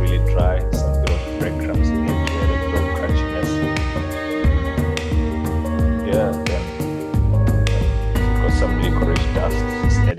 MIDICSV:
0, 0, Header, 1, 6, 480
1, 0, Start_track
1, 0, Tempo, 674157
1, 1242, Time_signature, 4, 2, 24, 8
1, 7197, End_track
2, 0, Start_track
2, 0, Title_t, "Handpan"
2, 0, Program_c, 0, 114
2, 179, Note_on_c, 0, 70, 71
2, 238, Note_off_c, 0, 70, 0
2, 282, Note_on_c, 0, 67, 75
2, 413, Note_off_c, 0, 67, 0
2, 522, Note_on_c, 0, 75, 74
2, 653, Note_off_c, 0, 75, 0
2, 762, Note_on_c, 0, 73, 78
2, 893, Note_off_c, 0, 73, 0
2, 900, Note_on_c, 0, 63, 70
2, 992, Note_off_c, 0, 63, 0
2, 1141, Note_on_c, 0, 63, 70
2, 1199, Note_off_c, 0, 63, 0
2, 1242, Note_on_c, 0, 63, 74
2, 1373, Note_off_c, 0, 63, 0
2, 1379, Note_on_c, 0, 67, 72
2, 1476, Note_off_c, 0, 67, 0
2, 1621, Note_on_c, 0, 73, 93
2, 1717, Note_off_c, 0, 73, 0
2, 1860, Note_on_c, 0, 70, 71
2, 1918, Note_off_c, 0, 70, 0
2, 1963, Note_on_c, 0, 67, 76
2, 2093, Note_off_c, 0, 67, 0
2, 2203, Note_on_c, 0, 70, 77
2, 2432, Note_off_c, 0, 70, 0
2, 2441, Note_on_c, 0, 63, 77
2, 2573, Note_off_c, 0, 63, 0
2, 2580, Note_on_c, 0, 67, 76
2, 2677, Note_off_c, 0, 67, 0
2, 2818, Note_on_c, 0, 73, 99
2, 2916, Note_off_c, 0, 73, 0
2, 3060, Note_on_c, 0, 70, 71
2, 3118, Note_off_c, 0, 70, 0
2, 3162, Note_on_c, 0, 67, 73
2, 3293, Note_off_c, 0, 67, 0
2, 3401, Note_on_c, 0, 70, 72
2, 3631, Note_off_c, 0, 70, 0
2, 3641, Note_on_c, 0, 63, 74
2, 3772, Note_off_c, 0, 63, 0
2, 3779, Note_on_c, 0, 67, 75
2, 3876, Note_off_c, 0, 67, 0
2, 4019, Note_on_c, 0, 73, 100
2, 4116, Note_off_c, 0, 73, 0
2, 4258, Note_on_c, 0, 70, 73
2, 4317, Note_off_c, 0, 70, 0
2, 4359, Note_on_c, 0, 67, 77
2, 4492, Note_off_c, 0, 67, 0
2, 4600, Note_on_c, 0, 70, 78
2, 4831, Note_off_c, 0, 70, 0
2, 4841, Note_on_c, 0, 63, 74
2, 4972, Note_off_c, 0, 63, 0
2, 4979, Note_on_c, 0, 67, 74
2, 5076, Note_off_c, 0, 67, 0
2, 5221, Note_on_c, 0, 73, 97
2, 5317, Note_off_c, 0, 73, 0
2, 5461, Note_on_c, 0, 70, 74
2, 5519, Note_off_c, 0, 70, 0
2, 5564, Note_on_c, 0, 67, 72
2, 5694, Note_off_c, 0, 67, 0
2, 5803, Note_on_c, 0, 70, 76
2, 6032, Note_off_c, 0, 70, 0
2, 6041, Note_on_c, 0, 63, 78
2, 6173, Note_off_c, 0, 63, 0
2, 6181, Note_on_c, 0, 68, 73
2, 6277, Note_off_c, 0, 68, 0
2, 6421, Note_on_c, 0, 73, 94
2, 6517, Note_off_c, 0, 73, 0
2, 6661, Note_on_c, 0, 70, 73
2, 6718, Note_off_c, 0, 70, 0
2, 6765, Note_on_c, 0, 67, 70
2, 6894, Note_off_c, 0, 67, 0
2, 7005, Note_on_c, 0, 70, 75
2, 7197, Note_off_c, 0, 70, 0
2, 7197, End_track
3, 0, Start_track
3, 0, Title_t, "Cello"
3, 0, Program_c, 1, 42
3, 1244, Note_on_c, 1, 58, 98
3, 1482, Note_on_c, 1, 61, 101
3, 1492, Note_off_c, 1, 58, 0
3, 2202, Note_off_c, 1, 61, 0
3, 2205, Note_on_c, 1, 63, 106
3, 2895, Note_off_c, 1, 63, 0
3, 2927, Note_on_c, 1, 63, 99
3, 3167, Note_on_c, 1, 61, 104
3, 3178, Note_off_c, 1, 63, 0
3, 3405, Note_on_c, 1, 59, 84
3, 3416, Note_off_c, 1, 61, 0
3, 3644, Note_off_c, 1, 59, 0
3, 3647, Note_on_c, 1, 58, 84
3, 3868, Note_off_c, 1, 58, 0
3, 3885, Note_on_c, 1, 58, 82
3, 4815, Note_off_c, 1, 58, 0
3, 5801, Note_on_c, 1, 59, 109
3, 6733, Note_off_c, 1, 59, 0
3, 6763, Note_on_c, 1, 59, 127
3, 7197, Note_off_c, 1, 59, 0
3, 7197, End_track
4, 0, Start_track
4, 0, Title_t, "Upright bass"
4, 0, Program_c, 2, 32
4, 0, Note_on_c, 2, 32, 99
4, 516, Note_off_c, 2, 32, 0
4, 520, Note_on_c, 2, 37, 89
4, 703, Note_off_c, 2, 37, 0
4, 761, Note_on_c, 2, 39, 90
4, 1195, Note_off_c, 2, 39, 0
4, 1240, Note_on_c, 2, 39, 95
4, 2996, Note_off_c, 2, 39, 0
4, 3161, Note_on_c, 2, 39, 105
4, 4916, Note_off_c, 2, 39, 0
4, 5082, Note_on_c, 2, 32, 97
4, 6837, Note_off_c, 2, 32, 0
4, 7002, Note_on_c, 2, 32, 103
4, 7197, Note_off_c, 2, 32, 0
4, 7197, End_track
5, 0, Start_track
5, 0, Title_t, "Frame drum"
5, 1486, Note_on_c, 9, 64, 89
5, 1557, Note_off_c, 9, 64, 0
5, 1962, Note_on_c, 9, 64, 88
5, 2033, Note_off_c, 9, 64, 0
5, 2818, Note_on_c, 9, 64, 85
5, 2889, Note_off_c, 9, 64, 0
5, 3399, Note_on_c, 9, 64, 91
5, 3471, Note_off_c, 9, 64, 0
5, 3876, Note_on_c, 9, 64, 85
5, 3947, Note_off_c, 9, 64, 0
5, 5317, Note_on_c, 9, 64, 84
5, 5389, Note_off_c, 9, 64, 0
5, 5805, Note_on_c, 9, 64, 91
5, 5876, Note_off_c, 9, 64, 0
5, 6659, Note_on_c, 9, 64, 91
5, 6730, Note_off_c, 9, 64, 0
5, 7197, End_track
6, 0, Start_track
6, 0, Title_t, "Drums"
6, 49, Note_on_c, 9, 82, 71
6, 120, Note_off_c, 9, 82, 0
6, 188, Note_on_c, 9, 82, 29
6, 260, Note_off_c, 9, 82, 0
6, 281, Note_on_c, 9, 36, 91
6, 290, Note_on_c, 9, 82, 42
6, 352, Note_off_c, 9, 36, 0
6, 361, Note_off_c, 9, 82, 0
6, 427, Note_on_c, 9, 82, 21
6, 498, Note_off_c, 9, 82, 0
6, 520, Note_on_c, 9, 64, 77
6, 527, Note_on_c, 9, 82, 74
6, 592, Note_off_c, 9, 64, 0
6, 598, Note_off_c, 9, 82, 0
6, 667, Note_on_c, 9, 82, 31
6, 738, Note_off_c, 9, 82, 0
6, 761, Note_on_c, 9, 36, 94
6, 762, Note_on_c, 9, 26, 79
6, 769, Note_on_c, 9, 82, 41
6, 832, Note_off_c, 9, 36, 0
6, 833, Note_off_c, 9, 26, 0
6, 840, Note_off_c, 9, 82, 0
6, 907, Note_on_c, 9, 82, 20
6, 978, Note_off_c, 9, 82, 0
6, 1000, Note_on_c, 9, 64, 78
6, 1007, Note_on_c, 9, 82, 68
6, 1071, Note_off_c, 9, 64, 0
6, 1078, Note_off_c, 9, 82, 0
6, 1146, Note_on_c, 9, 82, 31
6, 1217, Note_off_c, 9, 82, 0
6, 1241, Note_on_c, 9, 36, 101
6, 1247, Note_on_c, 9, 82, 44
6, 1312, Note_off_c, 9, 36, 0
6, 1319, Note_off_c, 9, 82, 0
6, 1386, Note_on_c, 9, 82, 21
6, 1457, Note_off_c, 9, 82, 0
6, 1479, Note_on_c, 9, 64, 76
6, 1486, Note_on_c, 9, 82, 76
6, 1550, Note_off_c, 9, 64, 0
6, 1557, Note_off_c, 9, 82, 0
6, 1619, Note_on_c, 9, 26, 78
6, 1626, Note_on_c, 9, 82, 33
6, 1690, Note_off_c, 9, 26, 0
6, 1697, Note_off_c, 9, 82, 0
6, 1721, Note_on_c, 9, 36, 96
6, 1727, Note_on_c, 9, 82, 44
6, 1792, Note_off_c, 9, 36, 0
6, 1798, Note_off_c, 9, 82, 0
6, 1866, Note_on_c, 9, 82, 20
6, 1937, Note_off_c, 9, 82, 0
6, 1968, Note_on_c, 9, 82, 76
6, 2040, Note_off_c, 9, 82, 0
6, 2106, Note_on_c, 9, 82, 33
6, 2177, Note_off_c, 9, 82, 0
6, 2201, Note_on_c, 9, 36, 92
6, 2208, Note_on_c, 9, 82, 42
6, 2272, Note_off_c, 9, 36, 0
6, 2279, Note_off_c, 9, 82, 0
6, 2346, Note_on_c, 9, 82, 20
6, 2418, Note_off_c, 9, 82, 0
6, 2441, Note_on_c, 9, 64, 80
6, 2448, Note_on_c, 9, 82, 75
6, 2512, Note_off_c, 9, 64, 0
6, 2519, Note_off_c, 9, 82, 0
6, 2579, Note_on_c, 9, 64, 60
6, 2586, Note_on_c, 9, 82, 32
6, 2650, Note_off_c, 9, 64, 0
6, 2657, Note_off_c, 9, 82, 0
6, 2681, Note_on_c, 9, 26, 79
6, 2681, Note_on_c, 9, 36, 103
6, 2688, Note_on_c, 9, 82, 44
6, 2752, Note_off_c, 9, 26, 0
6, 2753, Note_off_c, 9, 36, 0
6, 2759, Note_off_c, 9, 82, 0
6, 2826, Note_on_c, 9, 82, 22
6, 2897, Note_off_c, 9, 82, 0
6, 2928, Note_on_c, 9, 82, 80
6, 3000, Note_off_c, 9, 82, 0
6, 3068, Note_on_c, 9, 82, 33
6, 3139, Note_off_c, 9, 82, 0
6, 3161, Note_on_c, 9, 36, 113
6, 3170, Note_on_c, 9, 82, 47
6, 3232, Note_off_c, 9, 36, 0
6, 3241, Note_off_c, 9, 82, 0
6, 3308, Note_on_c, 9, 82, 22
6, 3379, Note_off_c, 9, 82, 0
6, 3401, Note_on_c, 9, 64, 76
6, 3408, Note_on_c, 9, 82, 77
6, 3472, Note_off_c, 9, 64, 0
6, 3479, Note_off_c, 9, 82, 0
6, 3540, Note_on_c, 9, 26, 77
6, 3547, Note_on_c, 9, 82, 34
6, 3611, Note_off_c, 9, 26, 0
6, 3618, Note_off_c, 9, 82, 0
6, 3642, Note_on_c, 9, 36, 100
6, 3647, Note_on_c, 9, 82, 43
6, 3713, Note_off_c, 9, 36, 0
6, 3719, Note_off_c, 9, 82, 0
6, 3785, Note_on_c, 9, 82, 20
6, 3856, Note_off_c, 9, 82, 0
6, 3888, Note_on_c, 9, 82, 79
6, 3959, Note_off_c, 9, 82, 0
6, 4026, Note_on_c, 9, 82, 34
6, 4097, Note_off_c, 9, 82, 0
6, 4122, Note_on_c, 9, 36, 94
6, 4128, Note_on_c, 9, 82, 47
6, 4193, Note_off_c, 9, 36, 0
6, 4199, Note_off_c, 9, 82, 0
6, 4265, Note_on_c, 9, 82, 22
6, 4337, Note_off_c, 9, 82, 0
6, 4362, Note_on_c, 9, 64, 78
6, 4369, Note_on_c, 9, 82, 80
6, 4433, Note_off_c, 9, 64, 0
6, 4440, Note_off_c, 9, 82, 0
6, 4507, Note_on_c, 9, 82, 35
6, 4578, Note_off_c, 9, 82, 0
6, 4602, Note_on_c, 9, 36, 107
6, 4603, Note_on_c, 9, 26, 82
6, 4610, Note_on_c, 9, 82, 47
6, 4673, Note_off_c, 9, 36, 0
6, 4674, Note_off_c, 9, 26, 0
6, 4681, Note_off_c, 9, 82, 0
6, 4747, Note_on_c, 9, 82, 22
6, 4818, Note_off_c, 9, 82, 0
6, 4842, Note_on_c, 9, 64, 76
6, 4848, Note_on_c, 9, 82, 78
6, 4913, Note_off_c, 9, 64, 0
6, 4920, Note_off_c, 9, 82, 0
6, 4987, Note_on_c, 9, 82, 35
6, 5058, Note_off_c, 9, 82, 0
6, 5082, Note_on_c, 9, 36, 109
6, 5088, Note_on_c, 9, 82, 46
6, 5153, Note_off_c, 9, 36, 0
6, 5159, Note_off_c, 9, 82, 0
6, 5227, Note_on_c, 9, 82, 21
6, 5298, Note_off_c, 9, 82, 0
6, 5322, Note_on_c, 9, 64, 68
6, 5329, Note_on_c, 9, 82, 80
6, 5393, Note_off_c, 9, 64, 0
6, 5400, Note_off_c, 9, 82, 0
6, 5460, Note_on_c, 9, 26, 81
6, 5467, Note_on_c, 9, 82, 36
6, 5532, Note_off_c, 9, 26, 0
6, 5539, Note_off_c, 9, 82, 0
6, 5562, Note_on_c, 9, 36, 102
6, 5570, Note_on_c, 9, 82, 45
6, 5633, Note_off_c, 9, 36, 0
6, 5641, Note_off_c, 9, 82, 0
6, 5708, Note_on_c, 9, 82, 22
6, 5779, Note_off_c, 9, 82, 0
6, 5809, Note_on_c, 9, 82, 82
6, 5880, Note_off_c, 9, 82, 0
6, 5949, Note_on_c, 9, 82, 35
6, 6020, Note_off_c, 9, 82, 0
6, 6042, Note_on_c, 9, 36, 104
6, 6051, Note_on_c, 9, 82, 45
6, 6113, Note_off_c, 9, 36, 0
6, 6122, Note_off_c, 9, 82, 0
6, 6188, Note_on_c, 9, 82, 22
6, 6260, Note_off_c, 9, 82, 0
6, 6284, Note_on_c, 9, 64, 70
6, 6290, Note_on_c, 9, 82, 82
6, 6355, Note_off_c, 9, 64, 0
6, 6362, Note_off_c, 9, 82, 0
6, 6420, Note_on_c, 9, 64, 58
6, 6427, Note_on_c, 9, 82, 35
6, 6491, Note_off_c, 9, 64, 0
6, 6498, Note_off_c, 9, 82, 0
6, 6522, Note_on_c, 9, 26, 80
6, 6522, Note_on_c, 9, 36, 104
6, 6529, Note_on_c, 9, 82, 47
6, 6593, Note_off_c, 9, 26, 0
6, 6593, Note_off_c, 9, 36, 0
6, 6600, Note_off_c, 9, 82, 0
6, 6667, Note_on_c, 9, 82, 23
6, 6738, Note_off_c, 9, 82, 0
6, 6768, Note_on_c, 9, 82, 76
6, 6840, Note_off_c, 9, 82, 0
6, 6907, Note_on_c, 9, 82, 33
6, 6978, Note_off_c, 9, 82, 0
6, 7002, Note_on_c, 9, 36, 111
6, 7009, Note_on_c, 9, 82, 44
6, 7073, Note_off_c, 9, 36, 0
6, 7080, Note_off_c, 9, 82, 0
6, 7147, Note_on_c, 9, 82, 22
6, 7197, Note_off_c, 9, 82, 0
6, 7197, End_track
0, 0, End_of_file